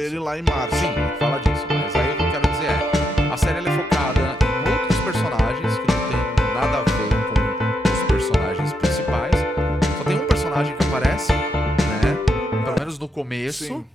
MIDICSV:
0, 0, Header, 1, 6, 480
1, 0, Start_track
1, 0, Tempo, 491803
1, 462, Time_signature, 4, 2, 24, 8
1, 12475, End_track
2, 0, Start_track
2, 0, Title_t, "Clean electric guitar"
2, 0, Program_c, 0, 27
2, 463, Note_on_c, 0, 69, 87
2, 562, Note_off_c, 0, 69, 0
2, 823, Note_on_c, 0, 74, 65
2, 1022, Note_off_c, 0, 74, 0
2, 1181, Note_on_c, 0, 69, 66
2, 1281, Note_off_c, 0, 69, 0
2, 1662, Note_on_c, 0, 69, 73
2, 1762, Note_off_c, 0, 69, 0
2, 1903, Note_on_c, 0, 67, 75
2, 2002, Note_off_c, 0, 67, 0
2, 2142, Note_on_c, 0, 69, 78
2, 2242, Note_off_c, 0, 69, 0
2, 2383, Note_on_c, 0, 69, 88
2, 2483, Note_off_c, 0, 69, 0
2, 2742, Note_on_c, 0, 74, 69
2, 2942, Note_off_c, 0, 74, 0
2, 3101, Note_on_c, 0, 69, 70
2, 3202, Note_off_c, 0, 69, 0
2, 3581, Note_on_c, 0, 65, 75
2, 3681, Note_off_c, 0, 65, 0
2, 12475, End_track
3, 0, Start_track
3, 0, Title_t, "Soft synth lead"
3, 0, Program_c, 1, 80
3, 7905, Note_on_c, 1, 67, 83
3, 8146, Note_on_c, 1, 69, 99
3, 8160, Note_off_c, 1, 67, 0
3, 8623, Note_on_c, 1, 72, 105
3, 8637, Note_off_c, 1, 69, 0
3, 9103, Note_on_c, 1, 71, 97
3, 9117, Note_off_c, 1, 72, 0
3, 9582, Note_off_c, 1, 71, 0
3, 9823, Note_on_c, 1, 69, 100
3, 10046, Note_off_c, 1, 69, 0
3, 10062, Note_on_c, 1, 69, 112
3, 10743, Note_off_c, 1, 69, 0
3, 11742, Note_on_c, 1, 67, 83
3, 11982, Note_on_c, 1, 69, 98
3, 11996, Note_off_c, 1, 67, 0
3, 12475, Note_off_c, 1, 69, 0
3, 12475, End_track
4, 0, Start_track
4, 0, Title_t, "Grand piano"
4, 0, Program_c, 2, 0
4, 461, Note_on_c, 2, 69, 109
4, 462, Note_on_c, 2, 62, 93
4, 462, Note_on_c, 2, 65, 90
4, 610, Note_off_c, 2, 62, 0
4, 610, Note_off_c, 2, 65, 0
4, 610, Note_off_c, 2, 69, 0
4, 704, Note_on_c, 2, 62, 101
4, 704, Note_on_c, 2, 65, 94
4, 704, Note_on_c, 2, 69, 110
4, 851, Note_off_c, 2, 62, 0
4, 851, Note_off_c, 2, 65, 0
4, 851, Note_off_c, 2, 69, 0
4, 943, Note_on_c, 2, 71, 83
4, 944, Note_on_c, 2, 62, 75
4, 944, Note_on_c, 2, 65, 69
4, 1091, Note_off_c, 2, 62, 0
4, 1091, Note_off_c, 2, 65, 0
4, 1091, Note_off_c, 2, 71, 0
4, 1182, Note_on_c, 2, 62, 74
4, 1183, Note_on_c, 2, 65, 66
4, 1183, Note_on_c, 2, 69, 81
4, 1330, Note_off_c, 2, 62, 0
4, 1330, Note_off_c, 2, 65, 0
4, 1330, Note_off_c, 2, 69, 0
4, 1422, Note_on_c, 2, 62, 78
4, 1422, Note_on_c, 2, 65, 73
4, 1423, Note_on_c, 2, 69, 86
4, 1570, Note_off_c, 2, 62, 0
4, 1570, Note_off_c, 2, 65, 0
4, 1570, Note_off_c, 2, 69, 0
4, 1662, Note_on_c, 2, 65, 70
4, 1663, Note_on_c, 2, 62, 80
4, 1663, Note_on_c, 2, 69, 85
4, 1810, Note_off_c, 2, 62, 0
4, 1810, Note_off_c, 2, 65, 0
4, 1810, Note_off_c, 2, 69, 0
4, 1902, Note_on_c, 2, 62, 95
4, 1902, Note_on_c, 2, 65, 87
4, 1903, Note_on_c, 2, 69, 107
4, 2050, Note_off_c, 2, 62, 0
4, 2050, Note_off_c, 2, 65, 0
4, 2050, Note_off_c, 2, 69, 0
4, 2143, Note_on_c, 2, 62, 76
4, 2144, Note_on_c, 2, 65, 68
4, 2144, Note_on_c, 2, 69, 82
4, 2290, Note_off_c, 2, 62, 0
4, 2291, Note_off_c, 2, 65, 0
4, 2291, Note_off_c, 2, 69, 0
4, 2381, Note_on_c, 2, 62, 101
4, 2381, Note_on_c, 2, 65, 90
4, 2382, Note_on_c, 2, 69, 113
4, 2530, Note_off_c, 2, 62, 0
4, 2530, Note_off_c, 2, 65, 0
4, 2530, Note_off_c, 2, 69, 0
4, 2622, Note_on_c, 2, 62, 105
4, 2622, Note_on_c, 2, 65, 90
4, 2622, Note_on_c, 2, 69, 116
4, 2770, Note_off_c, 2, 62, 0
4, 2770, Note_off_c, 2, 65, 0
4, 2770, Note_off_c, 2, 69, 0
4, 2860, Note_on_c, 2, 65, 70
4, 2860, Note_on_c, 2, 69, 85
4, 2861, Note_on_c, 2, 62, 78
4, 3009, Note_off_c, 2, 62, 0
4, 3009, Note_off_c, 2, 65, 0
4, 3009, Note_off_c, 2, 69, 0
4, 3100, Note_on_c, 2, 65, 70
4, 3101, Note_on_c, 2, 62, 75
4, 3101, Note_on_c, 2, 69, 87
4, 3249, Note_off_c, 2, 62, 0
4, 3249, Note_off_c, 2, 65, 0
4, 3249, Note_off_c, 2, 69, 0
4, 3339, Note_on_c, 2, 69, 88
4, 3340, Note_on_c, 2, 62, 79
4, 3341, Note_on_c, 2, 65, 75
4, 3489, Note_off_c, 2, 62, 0
4, 3489, Note_off_c, 2, 65, 0
4, 3489, Note_off_c, 2, 69, 0
4, 3581, Note_on_c, 2, 62, 78
4, 3581, Note_on_c, 2, 65, 70
4, 3582, Note_on_c, 2, 67, 84
4, 3729, Note_off_c, 2, 62, 0
4, 3729, Note_off_c, 2, 65, 0
4, 3730, Note_off_c, 2, 67, 0
4, 3820, Note_on_c, 2, 65, 91
4, 3820, Note_on_c, 2, 69, 107
4, 3821, Note_on_c, 2, 62, 99
4, 3969, Note_off_c, 2, 62, 0
4, 3969, Note_off_c, 2, 65, 0
4, 3969, Note_off_c, 2, 69, 0
4, 4061, Note_on_c, 2, 62, 76
4, 4061, Note_on_c, 2, 65, 71
4, 4061, Note_on_c, 2, 69, 84
4, 4209, Note_off_c, 2, 62, 0
4, 4209, Note_off_c, 2, 65, 0
4, 4209, Note_off_c, 2, 69, 0
4, 4303, Note_on_c, 2, 71, 110
4, 4304, Note_on_c, 2, 60, 100
4, 4304, Note_on_c, 2, 69, 95
4, 4451, Note_off_c, 2, 60, 0
4, 4451, Note_off_c, 2, 69, 0
4, 4451, Note_off_c, 2, 71, 0
4, 4545, Note_on_c, 2, 60, 102
4, 4545, Note_on_c, 2, 69, 95
4, 4546, Note_on_c, 2, 71, 114
4, 4691, Note_off_c, 2, 60, 0
4, 4692, Note_off_c, 2, 69, 0
4, 4692, Note_off_c, 2, 71, 0
4, 4784, Note_on_c, 2, 71, 85
4, 4785, Note_on_c, 2, 60, 78
4, 4785, Note_on_c, 2, 69, 74
4, 4931, Note_off_c, 2, 60, 0
4, 4931, Note_off_c, 2, 69, 0
4, 4931, Note_off_c, 2, 71, 0
4, 5024, Note_on_c, 2, 71, 83
4, 5025, Note_on_c, 2, 60, 76
4, 5025, Note_on_c, 2, 69, 70
4, 5171, Note_off_c, 2, 60, 0
4, 5171, Note_off_c, 2, 69, 0
4, 5171, Note_off_c, 2, 71, 0
4, 5265, Note_on_c, 2, 60, 78
4, 5265, Note_on_c, 2, 69, 76
4, 5265, Note_on_c, 2, 71, 88
4, 5411, Note_off_c, 2, 60, 0
4, 5411, Note_off_c, 2, 69, 0
4, 5412, Note_off_c, 2, 71, 0
4, 5505, Note_on_c, 2, 60, 78
4, 5505, Note_on_c, 2, 69, 74
4, 5505, Note_on_c, 2, 71, 88
4, 5651, Note_off_c, 2, 60, 0
4, 5651, Note_off_c, 2, 71, 0
4, 5652, Note_off_c, 2, 69, 0
4, 5743, Note_on_c, 2, 60, 100
4, 5743, Note_on_c, 2, 69, 90
4, 5744, Note_on_c, 2, 74, 111
4, 5891, Note_off_c, 2, 60, 0
4, 5891, Note_off_c, 2, 69, 0
4, 5891, Note_off_c, 2, 74, 0
4, 5984, Note_on_c, 2, 69, 73
4, 5985, Note_on_c, 2, 60, 78
4, 5985, Note_on_c, 2, 71, 84
4, 6131, Note_off_c, 2, 60, 0
4, 6131, Note_off_c, 2, 69, 0
4, 6131, Note_off_c, 2, 71, 0
4, 6222, Note_on_c, 2, 60, 101
4, 6223, Note_on_c, 2, 69, 91
4, 6223, Note_on_c, 2, 71, 115
4, 6370, Note_off_c, 2, 60, 0
4, 6370, Note_off_c, 2, 69, 0
4, 6370, Note_off_c, 2, 71, 0
4, 6462, Note_on_c, 2, 60, 102
4, 6462, Note_on_c, 2, 69, 93
4, 6463, Note_on_c, 2, 74, 116
4, 6610, Note_off_c, 2, 60, 0
4, 6610, Note_off_c, 2, 69, 0
4, 6610, Note_off_c, 2, 74, 0
4, 6700, Note_on_c, 2, 69, 74
4, 6700, Note_on_c, 2, 71, 88
4, 6701, Note_on_c, 2, 60, 77
4, 6849, Note_off_c, 2, 60, 0
4, 6849, Note_off_c, 2, 69, 0
4, 6849, Note_off_c, 2, 71, 0
4, 6941, Note_on_c, 2, 69, 73
4, 6942, Note_on_c, 2, 60, 78
4, 6942, Note_on_c, 2, 71, 89
4, 7090, Note_off_c, 2, 60, 0
4, 7090, Note_off_c, 2, 69, 0
4, 7090, Note_off_c, 2, 71, 0
4, 7180, Note_on_c, 2, 71, 91
4, 7181, Note_on_c, 2, 60, 80
4, 7181, Note_on_c, 2, 69, 76
4, 7329, Note_off_c, 2, 60, 0
4, 7329, Note_off_c, 2, 69, 0
4, 7329, Note_off_c, 2, 71, 0
4, 7420, Note_on_c, 2, 71, 86
4, 7421, Note_on_c, 2, 60, 78
4, 7421, Note_on_c, 2, 69, 72
4, 7569, Note_off_c, 2, 60, 0
4, 7569, Note_off_c, 2, 69, 0
4, 7569, Note_off_c, 2, 71, 0
4, 7662, Note_on_c, 2, 60, 100
4, 7662, Note_on_c, 2, 69, 90
4, 7662, Note_on_c, 2, 71, 108
4, 7810, Note_off_c, 2, 60, 0
4, 7810, Note_off_c, 2, 69, 0
4, 7810, Note_off_c, 2, 71, 0
4, 7902, Note_on_c, 2, 60, 78
4, 7902, Note_on_c, 2, 69, 71
4, 7902, Note_on_c, 2, 71, 83
4, 8050, Note_off_c, 2, 60, 0
4, 8050, Note_off_c, 2, 69, 0
4, 8050, Note_off_c, 2, 71, 0
4, 8141, Note_on_c, 2, 62, 84
4, 8141, Note_on_c, 2, 65, 80
4, 8141, Note_on_c, 2, 69, 98
4, 8289, Note_off_c, 2, 65, 0
4, 8289, Note_off_c, 2, 69, 0
4, 8290, Note_off_c, 2, 62, 0
4, 8382, Note_on_c, 2, 62, 70
4, 8382, Note_on_c, 2, 69, 76
4, 8383, Note_on_c, 2, 65, 62
4, 8530, Note_off_c, 2, 62, 0
4, 8530, Note_off_c, 2, 65, 0
4, 8530, Note_off_c, 2, 69, 0
4, 8621, Note_on_c, 2, 62, 69
4, 8622, Note_on_c, 2, 65, 65
4, 8622, Note_on_c, 2, 69, 75
4, 8769, Note_off_c, 2, 62, 0
4, 8770, Note_off_c, 2, 65, 0
4, 8770, Note_off_c, 2, 69, 0
4, 8861, Note_on_c, 2, 65, 62
4, 8861, Note_on_c, 2, 69, 77
4, 8862, Note_on_c, 2, 62, 65
4, 9009, Note_off_c, 2, 65, 0
4, 9009, Note_off_c, 2, 69, 0
4, 9010, Note_off_c, 2, 62, 0
4, 9100, Note_on_c, 2, 62, 92
4, 9101, Note_on_c, 2, 65, 81
4, 9101, Note_on_c, 2, 69, 96
4, 9249, Note_off_c, 2, 62, 0
4, 9249, Note_off_c, 2, 65, 0
4, 9249, Note_off_c, 2, 69, 0
4, 9344, Note_on_c, 2, 62, 66
4, 9344, Note_on_c, 2, 65, 63
4, 9344, Note_on_c, 2, 69, 76
4, 9491, Note_off_c, 2, 62, 0
4, 9491, Note_off_c, 2, 65, 0
4, 9491, Note_off_c, 2, 69, 0
4, 9582, Note_on_c, 2, 62, 68
4, 9583, Note_on_c, 2, 65, 62
4, 9583, Note_on_c, 2, 69, 77
4, 9730, Note_off_c, 2, 62, 0
4, 9730, Note_off_c, 2, 65, 0
4, 9731, Note_off_c, 2, 69, 0
4, 9822, Note_on_c, 2, 62, 67
4, 9822, Note_on_c, 2, 65, 61
4, 9823, Note_on_c, 2, 69, 74
4, 9970, Note_off_c, 2, 62, 0
4, 9970, Note_off_c, 2, 65, 0
4, 9970, Note_off_c, 2, 69, 0
4, 10063, Note_on_c, 2, 62, 86
4, 10063, Note_on_c, 2, 65, 81
4, 10063, Note_on_c, 2, 69, 94
4, 10211, Note_off_c, 2, 62, 0
4, 10211, Note_off_c, 2, 65, 0
4, 10211, Note_off_c, 2, 69, 0
4, 10303, Note_on_c, 2, 62, 69
4, 10303, Note_on_c, 2, 65, 64
4, 10304, Note_on_c, 2, 69, 80
4, 10450, Note_off_c, 2, 65, 0
4, 10451, Note_off_c, 2, 62, 0
4, 10451, Note_off_c, 2, 69, 0
4, 10543, Note_on_c, 2, 62, 69
4, 10543, Note_on_c, 2, 65, 62
4, 10544, Note_on_c, 2, 69, 78
4, 10691, Note_off_c, 2, 62, 0
4, 10691, Note_off_c, 2, 65, 0
4, 10691, Note_off_c, 2, 69, 0
4, 10784, Note_on_c, 2, 62, 80
4, 10784, Note_on_c, 2, 69, 87
4, 10785, Note_on_c, 2, 65, 71
4, 10931, Note_off_c, 2, 62, 0
4, 10931, Note_off_c, 2, 65, 0
4, 10931, Note_off_c, 2, 69, 0
4, 11023, Note_on_c, 2, 69, 122
4, 11024, Note_on_c, 2, 62, 108
4, 11024, Note_on_c, 2, 65, 96
4, 11171, Note_off_c, 2, 62, 0
4, 11171, Note_off_c, 2, 65, 0
4, 11171, Note_off_c, 2, 69, 0
4, 11263, Note_on_c, 2, 62, 80
4, 11263, Note_on_c, 2, 65, 76
4, 11264, Note_on_c, 2, 69, 89
4, 11411, Note_off_c, 2, 62, 0
4, 11411, Note_off_c, 2, 65, 0
4, 11411, Note_off_c, 2, 69, 0
4, 11503, Note_on_c, 2, 62, 81
4, 11503, Note_on_c, 2, 65, 76
4, 11503, Note_on_c, 2, 69, 91
4, 11650, Note_off_c, 2, 62, 0
4, 11650, Note_off_c, 2, 65, 0
4, 11650, Note_off_c, 2, 69, 0
4, 11743, Note_on_c, 2, 62, 66
4, 11743, Note_on_c, 2, 65, 62
4, 11743, Note_on_c, 2, 71, 73
4, 11890, Note_off_c, 2, 62, 0
4, 11890, Note_off_c, 2, 65, 0
4, 11890, Note_off_c, 2, 71, 0
4, 11982, Note_on_c, 2, 59, 89
4, 11983, Note_on_c, 2, 60, 78
4, 11983, Note_on_c, 2, 69, 99
4, 12130, Note_off_c, 2, 59, 0
4, 12130, Note_off_c, 2, 60, 0
4, 12130, Note_off_c, 2, 69, 0
4, 12223, Note_on_c, 2, 59, 71
4, 12223, Note_on_c, 2, 60, 65
4, 12223, Note_on_c, 2, 69, 78
4, 12370, Note_off_c, 2, 59, 0
4, 12370, Note_off_c, 2, 69, 0
4, 12371, Note_off_c, 2, 60, 0
4, 12475, End_track
5, 0, Start_track
5, 0, Title_t, "FM bass"
5, 0, Program_c, 3, 39
5, 462, Note_on_c, 3, 38, 91
5, 566, Note_off_c, 3, 38, 0
5, 701, Note_on_c, 3, 38, 96
5, 805, Note_off_c, 3, 38, 0
5, 941, Note_on_c, 3, 38, 103
5, 1045, Note_off_c, 3, 38, 0
5, 1182, Note_on_c, 3, 50, 95
5, 1285, Note_off_c, 3, 50, 0
5, 1423, Note_on_c, 3, 38, 101
5, 1526, Note_off_c, 3, 38, 0
5, 1662, Note_on_c, 3, 50, 100
5, 1765, Note_off_c, 3, 50, 0
5, 1902, Note_on_c, 3, 38, 93
5, 2005, Note_off_c, 3, 38, 0
5, 2142, Note_on_c, 3, 40, 94
5, 2246, Note_off_c, 3, 40, 0
5, 2382, Note_on_c, 3, 38, 108
5, 2486, Note_off_c, 3, 38, 0
5, 2622, Note_on_c, 3, 38, 95
5, 2725, Note_off_c, 3, 38, 0
5, 2862, Note_on_c, 3, 38, 97
5, 2965, Note_off_c, 3, 38, 0
5, 3102, Note_on_c, 3, 50, 96
5, 3205, Note_off_c, 3, 50, 0
5, 3343, Note_on_c, 3, 38, 107
5, 3446, Note_off_c, 3, 38, 0
5, 3581, Note_on_c, 3, 50, 97
5, 3685, Note_off_c, 3, 50, 0
5, 3821, Note_on_c, 3, 38, 91
5, 3925, Note_off_c, 3, 38, 0
5, 4061, Note_on_c, 3, 40, 89
5, 4165, Note_off_c, 3, 40, 0
5, 4303, Note_on_c, 3, 33, 108
5, 4406, Note_off_c, 3, 33, 0
5, 4541, Note_on_c, 3, 33, 96
5, 4645, Note_off_c, 3, 33, 0
5, 4781, Note_on_c, 3, 33, 108
5, 4885, Note_off_c, 3, 33, 0
5, 5022, Note_on_c, 3, 45, 99
5, 5125, Note_off_c, 3, 45, 0
5, 5263, Note_on_c, 3, 33, 99
5, 5366, Note_off_c, 3, 33, 0
5, 5501, Note_on_c, 3, 45, 86
5, 5605, Note_off_c, 3, 45, 0
5, 5742, Note_on_c, 3, 33, 89
5, 5845, Note_off_c, 3, 33, 0
5, 5982, Note_on_c, 3, 35, 83
5, 6086, Note_off_c, 3, 35, 0
5, 6222, Note_on_c, 3, 33, 106
5, 6326, Note_off_c, 3, 33, 0
5, 6462, Note_on_c, 3, 33, 92
5, 6565, Note_off_c, 3, 33, 0
5, 6701, Note_on_c, 3, 33, 97
5, 6805, Note_off_c, 3, 33, 0
5, 6941, Note_on_c, 3, 45, 95
5, 7045, Note_off_c, 3, 45, 0
5, 7182, Note_on_c, 3, 33, 104
5, 7286, Note_off_c, 3, 33, 0
5, 7421, Note_on_c, 3, 45, 89
5, 7525, Note_off_c, 3, 45, 0
5, 7661, Note_on_c, 3, 33, 94
5, 7765, Note_off_c, 3, 33, 0
5, 7899, Note_on_c, 3, 35, 91
5, 8004, Note_off_c, 3, 35, 0
5, 8141, Note_on_c, 3, 38, 100
5, 8245, Note_off_c, 3, 38, 0
5, 8381, Note_on_c, 3, 50, 92
5, 8485, Note_off_c, 3, 50, 0
5, 8620, Note_on_c, 3, 38, 98
5, 8724, Note_off_c, 3, 38, 0
5, 8861, Note_on_c, 3, 38, 100
5, 8965, Note_off_c, 3, 38, 0
5, 9102, Note_on_c, 3, 38, 98
5, 9206, Note_off_c, 3, 38, 0
5, 9342, Note_on_c, 3, 38, 97
5, 9445, Note_off_c, 3, 38, 0
5, 9461, Note_on_c, 3, 38, 88
5, 9565, Note_off_c, 3, 38, 0
5, 9581, Note_on_c, 3, 38, 101
5, 9685, Note_off_c, 3, 38, 0
5, 9821, Note_on_c, 3, 50, 98
5, 9925, Note_off_c, 3, 50, 0
5, 10062, Note_on_c, 3, 38, 107
5, 10165, Note_off_c, 3, 38, 0
5, 10301, Note_on_c, 3, 50, 99
5, 10405, Note_off_c, 3, 50, 0
5, 10541, Note_on_c, 3, 38, 100
5, 10645, Note_off_c, 3, 38, 0
5, 10781, Note_on_c, 3, 38, 97
5, 10885, Note_off_c, 3, 38, 0
5, 11023, Note_on_c, 3, 38, 96
5, 11126, Note_off_c, 3, 38, 0
5, 11262, Note_on_c, 3, 38, 91
5, 11365, Note_off_c, 3, 38, 0
5, 11382, Note_on_c, 3, 38, 101
5, 11485, Note_off_c, 3, 38, 0
5, 11503, Note_on_c, 3, 38, 101
5, 11606, Note_off_c, 3, 38, 0
5, 11740, Note_on_c, 3, 50, 105
5, 11844, Note_off_c, 3, 50, 0
5, 11982, Note_on_c, 3, 33, 103
5, 12085, Note_off_c, 3, 33, 0
5, 12222, Note_on_c, 3, 45, 95
5, 12326, Note_off_c, 3, 45, 0
5, 12475, End_track
6, 0, Start_track
6, 0, Title_t, "Drums"
6, 462, Note_on_c, 9, 36, 110
6, 560, Note_off_c, 9, 36, 0
6, 1423, Note_on_c, 9, 36, 85
6, 1520, Note_off_c, 9, 36, 0
6, 2382, Note_on_c, 9, 36, 112
6, 2480, Note_off_c, 9, 36, 0
6, 2864, Note_on_c, 9, 38, 96
6, 2961, Note_off_c, 9, 38, 0
6, 3102, Note_on_c, 9, 36, 85
6, 3199, Note_off_c, 9, 36, 0
6, 3343, Note_on_c, 9, 36, 84
6, 3440, Note_off_c, 9, 36, 0
6, 3823, Note_on_c, 9, 38, 100
6, 3921, Note_off_c, 9, 38, 0
6, 4060, Note_on_c, 9, 36, 85
6, 4158, Note_off_c, 9, 36, 0
6, 4303, Note_on_c, 9, 36, 111
6, 4400, Note_off_c, 9, 36, 0
6, 4784, Note_on_c, 9, 38, 98
6, 4882, Note_off_c, 9, 38, 0
6, 5263, Note_on_c, 9, 36, 84
6, 5361, Note_off_c, 9, 36, 0
6, 5743, Note_on_c, 9, 38, 106
6, 5841, Note_off_c, 9, 38, 0
6, 6222, Note_on_c, 9, 36, 111
6, 6320, Note_off_c, 9, 36, 0
6, 6703, Note_on_c, 9, 38, 95
6, 6801, Note_off_c, 9, 38, 0
6, 6941, Note_on_c, 9, 36, 87
6, 7039, Note_off_c, 9, 36, 0
6, 7182, Note_on_c, 9, 36, 85
6, 7280, Note_off_c, 9, 36, 0
6, 7662, Note_on_c, 9, 38, 105
6, 7759, Note_off_c, 9, 38, 0
6, 7899, Note_on_c, 9, 36, 85
6, 7997, Note_off_c, 9, 36, 0
6, 8142, Note_on_c, 9, 36, 115
6, 8239, Note_off_c, 9, 36, 0
6, 8623, Note_on_c, 9, 38, 98
6, 8720, Note_off_c, 9, 38, 0
6, 9102, Note_on_c, 9, 36, 87
6, 9200, Note_off_c, 9, 36, 0
6, 9582, Note_on_c, 9, 38, 101
6, 9680, Note_off_c, 9, 38, 0
6, 10062, Note_on_c, 9, 36, 113
6, 10159, Note_off_c, 9, 36, 0
6, 10543, Note_on_c, 9, 38, 101
6, 10641, Note_off_c, 9, 38, 0
6, 10781, Note_on_c, 9, 36, 89
6, 10879, Note_off_c, 9, 36, 0
6, 11022, Note_on_c, 9, 36, 88
6, 11120, Note_off_c, 9, 36, 0
6, 11502, Note_on_c, 9, 38, 100
6, 11600, Note_off_c, 9, 38, 0
6, 11740, Note_on_c, 9, 36, 87
6, 11837, Note_off_c, 9, 36, 0
6, 11982, Note_on_c, 9, 36, 116
6, 12079, Note_off_c, 9, 36, 0
6, 12475, End_track
0, 0, End_of_file